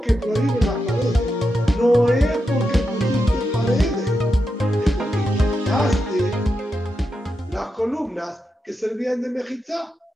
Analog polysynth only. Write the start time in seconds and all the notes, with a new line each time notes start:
0.35 G#4
0.62 G4
0.89 G#4
1.15 A#4
2.21 A#4
2.48 C#5
3.01 C5
3.27 A#4
3.81 G4
4.07 A#4
4.60 G#4
5.13 G4
5.40 G#4
5.80 A#4
6.19 G#4